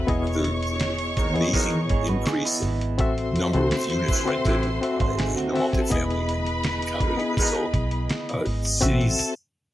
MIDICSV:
0, 0, Header, 1, 9, 480
1, 0, Start_track
1, 0, Key_signature, 4, "major"
1, 0, Tempo, 729040
1, 53, Time_signature, 4, 2, 24, 8
1, 6159, End_track
2, 0, Start_track
2, 0, Title_t, "String section"
2, 0, Program_c, 0, 48
2, 55, Note_on_c, 0, 85, 103
2, 57, Note_on_c, 0, 73, 98
2, 1707, Note_off_c, 0, 85, 0
2, 1708, Note_off_c, 0, 73, 0
2, 1973, Note_on_c, 0, 72, 99
2, 1976, Note_on_c, 0, 84, 104
2, 3459, Note_off_c, 0, 72, 0
2, 3460, Note_off_c, 0, 84, 0
2, 3529, Note_on_c, 0, 60, 55
2, 3529, Note_on_c, 0, 72, 64
2, 3589, Note_on_c, 0, 63, 64
2, 3590, Note_on_c, 0, 75, 70
2, 3591, Note_off_c, 0, 60, 0
2, 3591, Note_off_c, 0, 72, 0
2, 3648, Note_on_c, 0, 76, 74
2, 3651, Note_off_c, 0, 63, 0
2, 3651, Note_off_c, 0, 75, 0
2, 3652, Note_on_c, 0, 64, 71
2, 3700, Note_on_c, 0, 78, 90
2, 3701, Note_on_c, 0, 66, 81
2, 3710, Note_off_c, 0, 76, 0
2, 3712, Note_off_c, 0, 64, 0
2, 3765, Note_on_c, 0, 68, 76
2, 3765, Note_on_c, 0, 80, 79
2, 3766, Note_off_c, 0, 78, 0
2, 3767, Note_off_c, 0, 66, 0
2, 3829, Note_off_c, 0, 68, 0
2, 3829, Note_off_c, 0, 80, 0
2, 3830, Note_on_c, 0, 81, 94
2, 3833, Note_on_c, 0, 69, 82
2, 3885, Note_on_c, 0, 71, 99
2, 3886, Note_on_c, 0, 83, 112
2, 3891, Note_off_c, 0, 81, 0
2, 3893, Note_off_c, 0, 69, 0
2, 5543, Note_off_c, 0, 71, 0
2, 5544, Note_off_c, 0, 83, 0
2, 5809, Note_on_c, 0, 69, 96
2, 5809, Note_on_c, 0, 81, 113
2, 6159, Note_off_c, 0, 69, 0
2, 6159, Note_off_c, 0, 81, 0
2, 6159, End_track
3, 0, Start_track
3, 0, Title_t, "Reed electric piano"
3, 0, Program_c, 1, 4
3, 0, Control_c, 1, 64, 127
3, 0, Note_on_c, 1, 66, 79
3, 0, Note_on_c, 1, 69, 74
3, 0, Note_on_c, 1, 76, 79
3, 47, Note_on_c, 1, 59, 125
3, 52, Note_on_c, 1, 64, 103
3, 57, Note_on_c, 1, 68, 106
3, 61, Note_on_c, 1, 75, 116
3, 62, Control_c, 1, 64, 0
3, 66, Note_off_c, 1, 66, 0
3, 68, Note_off_c, 1, 69, 0
3, 68, Note_off_c, 1, 76, 0
3, 183, Control_c, 1, 64, 127
3, 680, Note_off_c, 1, 59, 0
3, 683, Note_off_c, 1, 64, 0
3, 685, Note_off_c, 1, 68, 0
3, 687, Note_off_c, 1, 75, 0
3, 882, Note_on_c, 1, 59, 84
3, 884, Note_on_c, 1, 64, 72
3, 891, Note_on_c, 1, 68, 80
3, 896, Note_on_c, 1, 75, 80
3, 1607, Note_off_c, 1, 59, 0
3, 1609, Note_off_c, 1, 64, 0
3, 1612, Note_off_c, 1, 68, 0
3, 1615, Note_off_c, 1, 75, 0
3, 1962, Note_on_c, 1, 60, 108
3, 1967, Note_on_c, 1, 66, 98
3, 1973, Note_on_c, 1, 69, 109
3, 1979, Note_on_c, 1, 76, 127
3, 1980, Control_c, 1, 64, 0
3, 2095, Control_c, 1, 64, 127
3, 2237, Note_off_c, 1, 60, 0
3, 2240, Note_off_c, 1, 66, 0
3, 2243, Note_off_c, 1, 69, 0
3, 2246, Note_off_c, 1, 76, 0
3, 2326, Note_on_c, 1, 60, 70
3, 2331, Note_on_c, 1, 66, 72
3, 2334, Note_on_c, 1, 69, 69
3, 2338, Note_on_c, 1, 72, 84
3, 2690, Note_off_c, 1, 60, 0
3, 2692, Note_off_c, 1, 66, 0
3, 2693, Note_off_c, 1, 69, 0
3, 2695, Note_off_c, 1, 72, 0
3, 2802, Note_on_c, 1, 60, 82
3, 2809, Note_on_c, 1, 66, 77
3, 2816, Note_on_c, 1, 69, 76
3, 2820, Note_on_c, 1, 76, 87
3, 3077, Note_off_c, 1, 60, 0
3, 3081, Note_off_c, 1, 66, 0
3, 3084, Note_off_c, 1, 69, 0
3, 3086, Note_off_c, 1, 76, 0
3, 3168, Note_on_c, 1, 60, 72
3, 3175, Note_on_c, 1, 66, 70
3, 3178, Note_on_c, 1, 69, 65
3, 3186, Note_on_c, 1, 76, 87
3, 3531, Note_off_c, 1, 60, 0
3, 3534, Note_off_c, 1, 66, 0
3, 3536, Note_off_c, 1, 69, 0
3, 3539, Note_off_c, 1, 76, 0
3, 3645, Note_on_c, 1, 60, 96
3, 3652, Note_on_c, 1, 66, 81
3, 3658, Note_on_c, 1, 69, 88
3, 3665, Note_on_c, 1, 76, 94
3, 3829, Note_off_c, 1, 60, 0
3, 3832, Note_off_c, 1, 66, 0
3, 3835, Note_off_c, 1, 69, 0
3, 3839, Note_off_c, 1, 76, 0
3, 3886, Note_on_c, 1, 59, 113
3, 3888, Note_on_c, 1, 64, 112
3, 3896, Note_on_c, 1, 68, 100
3, 3899, Note_on_c, 1, 75, 127
3, 3901, Control_c, 1, 64, 0
3, 4030, Control_c, 1, 64, 127
3, 4520, Note_off_c, 1, 59, 0
3, 4521, Note_off_c, 1, 64, 0
3, 4525, Note_off_c, 1, 68, 0
3, 4527, Note_off_c, 1, 75, 0
3, 4723, Note_on_c, 1, 59, 75
3, 4727, Note_on_c, 1, 64, 70
3, 4732, Note_on_c, 1, 68, 71
3, 4736, Note_on_c, 1, 75, 86
3, 5449, Note_off_c, 1, 59, 0
3, 5451, Note_off_c, 1, 64, 0
3, 5454, Note_off_c, 1, 68, 0
3, 5455, Note_off_c, 1, 75, 0
3, 5799, Note_on_c, 1, 60, 127
3, 5804, Note_on_c, 1, 66, 107
3, 5810, Note_on_c, 1, 69, 104
3, 5815, Note_on_c, 1, 76, 127
3, 5821, Control_c, 1, 64, 0
3, 5921, Control_c, 1, 64, 127
3, 6077, Note_off_c, 1, 60, 0
3, 6079, Note_off_c, 1, 66, 0
3, 6082, Note_off_c, 1, 69, 0
3, 6085, Note_off_c, 1, 76, 0
3, 6159, End_track
4, 0, Start_track
4, 0, Title_t, "Clean electric guitar"
4, 0, Program_c, 2, 27
4, 1254, Note_on_c, 2, 73, 68
4, 1259, Note_on_c, 2, 68, 59
4, 1367, Note_off_c, 2, 73, 0
4, 1370, Note_off_c, 2, 68, 0
4, 1376, Note_on_c, 2, 66, 60
4, 1377, Note_on_c, 2, 71, 66
4, 1488, Note_off_c, 2, 71, 0
4, 1489, Note_off_c, 2, 66, 0
4, 1495, Note_on_c, 2, 68, 66
4, 1498, Note_on_c, 2, 63, 58
4, 1608, Note_off_c, 2, 68, 0
4, 1610, Note_off_c, 2, 63, 0
4, 1614, Note_on_c, 2, 64, 63
4, 1618, Note_on_c, 2, 59, 56
4, 1955, Note_off_c, 2, 64, 0
4, 1957, Note_off_c, 2, 59, 0
4, 3299, Note_on_c, 2, 66, 52
4, 3299, Note_on_c, 2, 72, 59
4, 3406, Note_off_c, 2, 66, 0
4, 3409, Note_off_c, 2, 72, 0
4, 3409, Note_on_c, 2, 68, 74
4, 3412, Note_on_c, 2, 63, 58
4, 3525, Note_off_c, 2, 68, 0
4, 3526, Note_off_c, 2, 63, 0
4, 3530, Note_on_c, 2, 66, 66
4, 3533, Note_on_c, 2, 60, 53
4, 3873, Note_off_c, 2, 66, 0
4, 3875, Note_off_c, 2, 60, 0
4, 6159, End_track
5, 0, Start_track
5, 0, Title_t, "French horn section"
5, 0, Program_c, 3, 60
5, 50, Note_on_c, 3, 75, 61
5, 52, Note_on_c, 3, 68, 80
5, 53, Note_on_c, 3, 52, 75
5, 54, Note_on_c, 3, 59, 64
5, 1952, Note_off_c, 3, 75, 0
5, 1953, Note_off_c, 3, 52, 0
5, 1953, Note_off_c, 3, 68, 0
5, 1954, Note_off_c, 3, 59, 0
5, 1980, Note_on_c, 3, 60, 62
5, 1981, Note_on_c, 3, 66, 75
5, 1984, Note_on_c, 3, 57, 69
5, 3877, Note_off_c, 3, 60, 0
5, 3878, Note_off_c, 3, 66, 0
5, 3879, Note_off_c, 3, 57, 0
5, 3902, Note_on_c, 3, 75, 66
5, 3903, Note_on_c, 3, 59, 62
5, 3904, Note_on_c, 3, 52, 67
5, 3906, Note_on_c, 3, 68, 81
5, 5799, Note_off_c, 3, 75, 0
5, 5800, Note_off_c, 3, 52, 0
5, 5800, Note_off_c, 3, 59, 0
5, 5801, Note_off_c, 3, 68, 0
5, 5807, Note_on_c, 3, 66, 73
5, 5810, Note_on_c, 3, 57, 77
5, 5810, Note_on_c, 3, 60, 65
5, 6159, Note_off_c, 3, 57, 0
5, 6159, Note_off_c, 3, 60, 0
5, 6159, Note_off_c, 3, 66, 0
5, 6159, End_track
6, 0, Start_track
6, 0, Title_t, "Horn section"
6, 0, Program_c, 4, 61
6, 772, Note_on_c, 4, 51, 68
6, 772, Note_on_c, 4, 56, 68
6, 772, Note_on_c, 4, 63, 74
6, 774, Note_on_c, 4, 47, 64
6, 874, Note_off_c, 4, 51, 0
6, 874, Note_off_c, 4, 56, 0
6, 874, Note_off_c, 4, 63, 0
6, 875, Note_off_c, 4, 47, 0
6, 1012, Note_on_c, 4, 56, 84
6, 1013, Note_on_c, 4, 51, 82
6, 1013, Note_on_c, 4, 63, 90
6, 1014, Note_on_c, 4, 47, 78
6, 1165, Note_off_c, 4, 56, 0
6, 1166, Note_off_c, 4, 47, 0
6, 1166, Note_off_c, 4, 51, 0
6, 1166, Note_off_c, 4, 63, 0
6, 2697, Note_on_c, 4, 48, 70
6, 2697, Note_on_c, 4, 52, 71
6, 2697, Note_on_c, 4, 57, 68
6, 2697, Note_on_c, 4, 64, 77
6, 2797, Note_off_c, 4, 48, 0
6, 2797, Note_off_c, 4, 52, 0
6, 2797, Note_off_c, 4, 57, 0
6, 2797, Note_off_c, 4, 64, 0
6, 2935, Note_on_c, 4, 48, 83
6, 2936, Note_on_c, 4, 57, 84
6, 2937, Note_on_c, 4, 52, 79
6, 2937, Note_on_c, 4, 64, 86
6, 3087, Note_off_c, 4, 48, 0
6, 3088, Note_off_c, 4, 52, 0
6, 3088, Note_off_c, 4, 57, 0
6, 3088, Note_off_c, 4, 64, 0
6, 4616, Note_on_c, 4, 47, 66
6, 4617, Note_on_c, 4, 51, 67
6, 4617, Note_on_c, 4, 63, 73
6, 4618, Note_on_c, 4, 56, 65
6, 4717, Note_off_c, 4, 47, 0
6, 4718, Note_off_c, 4, 51, 0
6, 4718, Note_off_c, 4, 56, 0
6, 4718, Note_off_c, 4, 63, 0
6, 4855, Note_on_c, 4, 47, 81
6, 4857, Note_on_c, 4, 51, 83
6, 4857, Note_on_c, 4, 56, 82
6, 4857, Note_on_c, 4, 63, 90
6, 5007, Note_off_c, 4, 47, 0
6, 5009, Note_off_c, 4, 51, 0
6, 5009, Note_off_c, 4, 56, 0
6, 5009, Note_off_c, 4, 63, 0
6, 6159, End_track
7, 0, Start_track
7, 0, Title_t, "Fingered electric bass"
7, 0, Program_c, 5, 33
7, 55, Note_on_c, 5, 28, 106
7, 867, Note_off_c, 5, 28, 0
7, 1253, Note_on_c, 5, 32, 80
7, 1468, Note_off_c, 5, 32, 0
7, 1726, Note_on_c, 5, 32, 89
7, 1970, Note_off_c, 5, 32, 0
7, 1970, Note_on_c, 5, 33, 113
7, 2187, Note_off_c, 5, 33, 0
7, 2334, Note_on_c, 5, 36, 91
7, 2441, Note_off_c, 5, 36, 0
7, 2933, Note_on_c, 5, 33, 88
7, 3148, Note_off_c, 5, 33, 0
7, 3295, Note_on_c, 5, 32, 84
7, 3509, Note_off_c, 5, 32, 0
7, 3893, Note_on_c, 5, 28, 104
7, 4707, Note_off_c, 5, 28, 0
7, 5095, Note_on_c, 5, 35, 83
7, 5310, Note_off_c, 5, 35, 0
7, 5574, Note_on_c, 5, 32, 98
7, 5789, Note_off_c, 5, 32, 0
7, 5810, Note_on_c, 5, 33, 113
7, 6027, Note_off_c, 5, 33, 0
7, 6159, End_track
8, 0, Start_track
8, 0, Title_t, "Muted fingered electric bass strokes"
8, 2213, Note_on_c, 9, 29, 46
8, 2279, Note_off_c, 9, 29, 0
8, 6056, Note_on_c, 9, 29, 46
8, 6122, Note_off_c, 9, 29, 0
8, 6159, End_track
9, 0, Start_track
9, 0, Title_t, "Drums"
9, 55, Note_on_c, 9, 36, 116
9, 55, Note_on_c, 9, 42, 94
9, 121, Note_off_c, 9, 36, 0
9, 121, Note_off_c, 9, 42, 0
9, 177, Note_on_c, 9, 42, 43
9, 243, Note_off_c, 9, 42, 0
9, 293, Note_on_c, 9, 42, 76
9, 358, Note_off_c, 9, 42, 0
9, 412, Note_on_c, 9, 42, 50
9, 478, Note_off_c, 9, 42, 0
9, 524, Note_on_c, 9, 42, 88
9, 531, Note_on_c, 9, 38, 103
9, 590, Note_off_c, 9, 42, 0
9, 597, Note_off_c, 9, 38, 0
9, 649, Note_on_c, 9, 42, 56
9, 714, Note_off_c, 9, 42, 0
9, 769, Note_on_c, 9, 42, 65
9, 771, Note_on_c, 9, 36, 90
9, 835, Note_off_c, 9, 42, 0
9, 837, Note_off_c, 9, 36, 0
9, 892, Note_on_c, 9, 42, 39
9, 958, Note_off_c, 9, 42, 0
9, 1011, Note_on_c, 9, 36, 96
9, 1012, Note_on_c, 9, 42, 77
9, 1015, Note_on_c, 9, 38, 38
9, 1076, Note_off_c, 9, 36, 0
9, 1078, Note_off_c, 9, 42, 0
9, 1081, Note_off_c, 9, 38, 0
9, 1121, Note_on_c, 9, 42, 42
9, 1187, Note_off_c, 9, 42, 0
9, 1247, Note_on_c, 9, 42, 65
9, 1251, Note_on_c, 9, 36, 81
9, 1313, Note_off_c, 9, 42, 0
9, 1317, Note_off_c, 9, 36, 0
9, 1362, Note_on_c, 9, 42, 49
9, 1428, Note_off_c, 9, 42, 0
9, 1485, Note_on_c, 9, 42, 73
9, 1492, Note_on_c, 9, 38, 109
9, 1551, Note_off_c, 9, 42, 0
9, 1558, Note_off_c, 9, 38, 0
9, 1614, Note_on_c, 9, 42, 50
9, 1680, Note_off_c, 9, 42, 0
9, 1727, Note_on_c, 9, 46, 69
9, 1792, Note_off_c, 9, 46, 0
9, 1853, Note_on_c, 9, 42, 50
9, 1918, Note_off_c, 9, 42, 0
9, 1966, Note_on_c, 9, 42, 89
9, 1970, Note_on_c, 9, 36, 117
9, 2032, Note_off_c, 9, 42, 0
9, 2035, Note_off_c, 9, 36, 0
9, 2092, Note_on_c, 9, 42, 50
9, 2158, Note_off_c, 9, 42, 0
9, 2210, Note_on_c, 9, 42, 72
9, 2275, Note_off_c, 9, 42, 0
9, 2327, Note_on_c, 9, 42, 51
9, 2392, Note_off_c, 9, 42, 0
9, 2443, Note_on_c, 9, 42, 88
9, 2450, Note_on_c, 9, 38, 107
9, 2509, Note_off_c, 9, 42, 0
9, 2516, Note_off_c, 9, 38, 0
9, 2566, Note_on_c, 9, 42, 60
9, 2632, Note_off_c, 9, 42, 0
9, 2688, Note_on_c, 9, 42, 59
9, 2690, Note_on_c, 9, 36, 84
9, 2754, Note_off_c, 9, 42, 0
9, 2756, Note_off_c, 9, 36, 0
9, 2814, Note_on_c, 9, 42, 45
9, 2880, Note_off_c, 9, 42, 0
9, 2933, Note_on_c, 9, 36, 95
9, 2938, Note_on_c, 9, 42, 83
9, 2941, Note_on_c, 9, 38, 34
9, 2998, Note_off_c, 9, 36, 0
9, 3004, Note_off_c, 9, 42, 0
9, 3007, Note_off_c, 9, 38, 0
9, 3048, Note_on_c, 9, 42, 46
9, 3114, Note_off_c, 9, 42, 0
9, 3180, Note_on_c, 9, 42, 67
9, 3246, Note_off_c, 9, 42, 0
9, 3292, Note_on_c, 9, 42, 50
9, 3294, Note_on_c, 9, 36, 92
9, 3358, Note_off_c, 9, 42, 0
9, 3359, Note_off_c, 9, 36, 0
9, 3414, Note_on_c, 9, 42, 84
9, 3421, Note_on_c, 9, 38, 96
9, 3480, Note_off_c, 9, 42, 0
9, 3487, Note_off_c, 9, 38, 0
9, 3542, Note_on_c, 9, 42, 54
9, 3608, Note_off_c, 9, 42, 0
9, 3657, Note_on_c, 9, 46, 66
9, 3723, Note_off_c, 9, 46, 0
9, 3775, Note_on_c, 9, 36, 100
9, 3782, Note_on_c, 9, 42, 49
9, 3841, Note_off_c, 9, 36, 0
9, 3848, Note_off_c, 9, 42, 0
9, 3894, Note_on_c, 9, 36, 114
9, 3895, Note_on_c, 9, 42, 93
9, 3960, Note_off_c, 9, 36, 0
9, 3960, Note_off_c, 9, 42, 0
9, 4019, Note_on_c, 9, 42, 45
9, 4085, Note_off_c, 9, 42, 0
9, 4139, Note_on_c, 9, 42, 73
9, 4205, Note_off_c, 9, 42, 0
9, 4256, Note_on_c, 9, 42, 54
9, 4322, Note_off_c, 9, 42, 0
9, 4369, Note_on_c, 9, 42, 86
9, 4376, Note_on_c, 9, 38, 119
9, 4435, Note_off_c, 9, 42, 0
9, 4442, Note_off_c, 9, 38, 0
9, 4493, Note_on_c, 9, 42, 62
9, 4558, Note_off_c, 9, 42, 0
9, 4612, Note_on_c, 9, 36, 86
9, 4613, Note_on_c, 9, 42, 58
9, 4678, Note_off_c, 9, 36, 0
9, 4679, Note_off_c, 9, 42, 0
9, 4738, Note_on_c, 9, 42, 42
9, 4804, Note_off_c, 9, 42, 0
9, 4853, Note_on_c, 9, 36, 104
9, 4858, Note_on_c, 9, 42, 82
9, 4861, Note_on_c, 9, 38, 36
9, 4919, Note_off_c, 9, 36, 0
9, 4924, Note_off_c, 9, 42, 0
9, 4927, Note_off_c, 9, 38, 0
9, 4968, Note_on_c, 9, 42, 47
9, 5034, Note_off_c, 9, 42, 0
9, 5094, Note_on_c, 9, 36, 84
9, 5094, Note_on_c, 9, 42, 67
9, 5159, Note_off_c, 9, 36, 0
9, 5160, Note_off_c, 9, 42, 0
9, 5210, Note_on_c, 9, 42, 49
9, 5276, Note_off_c, 9, 42, 0
9, 5329, Note_on_c, 9, 42, 76
9, 5337, Note_on_c, 9, 38, 101
9, 5395, Note_off_c, 9, 42, 0
9, 5402, Note_off_c, 9, 38, 0
9, 5458, Note_on_c, 9, 42, 52
9, 5524, Note_off_c, 9, 42, 0
9, 5567, Note_on_c, 9, 46, 76
9, 5633, Note_off_c, 9, 46, 0
9, 5695, Note_on_c, 9, 42, 51
9, 5761, Note_off_c, 9, 42, 0
9, 5803, Note_on_c, 9, 42, 97
9, 5810, Note_on_c, 9, 36, 124
9, 5869, Note_off_c, 9, 42, 0
9, 5875, Note_off_c, 9, 36, 0
9, 5932, Note_on_c, 9, 42, 47
9, 5998, Note_off_c, 9, 42, 0
9, 6051, Note_on_c, 9, 42, 74
9, 6117, Note_off_c, 9, 42, 0
9, 6159, End_track
0, 0, End_of_file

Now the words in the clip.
the, the amazing increase in number of units rented uh, in the multifamily and, and condo units. So uh, cities,